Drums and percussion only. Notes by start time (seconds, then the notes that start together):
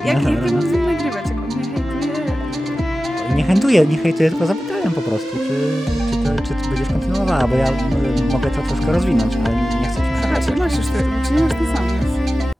0.10 shaker
0.22 kick, shaker
0.48 shaker
0.61 shaker
0.74 kick, shaker
0.99 shaker
1.12 shaker
1.25 kick, shaker
1.51 shaker
1.63 shaker
1.76 kick, shaker
2.02 shaker
2.15 shaker
2.27 kick, shaker
2.53 shaker
2.66 shaker
2.79 kick, shaker
3.04 shaker
3.17 shaker
3.30 kick, shaker
3.56 shaker
3.69 shaker
5.87 kick, crash, shaker
6.12 shaker
6.25 mid tom, shaker
6.38 kick, cross-stick, shaker
6.64 shaker
6.76 shaker
6.89 kick, mid tom, shaker
7.15 shaker
7.28 shaker
7.40 kick, cross-stick, shaker
7.53 mid tom
7.66 shaker
7.79 shaker
7.92 kick, shaker
8.17 mid tom, shaker
8.30 shaker
8.43 kick, cross-stick, shaker
8.69 shaker
8.81 mid tom, shaker
8.94 kick, shaker
9.20 shaker
9.33 shaker
9.45 kick, cross-stick, mid tom, shaker
9.71 shaker
9.84 shaker
9.97 kick, shaker
10.10 mid tom
10.22 shaker
10.35 shaker
10.48 kick, cross-stick, shaker
10.74 mid tom, shaker
10.87 shaker
10.99 kick, shaker
11.25 shaker
11.38 mid tom, shaker
11.51 kick, cross-stick, shaker
11.76 shaker
11.89 shaker
12.02 kick, mid tom, shaker
12.27 shaker
12.40 shaker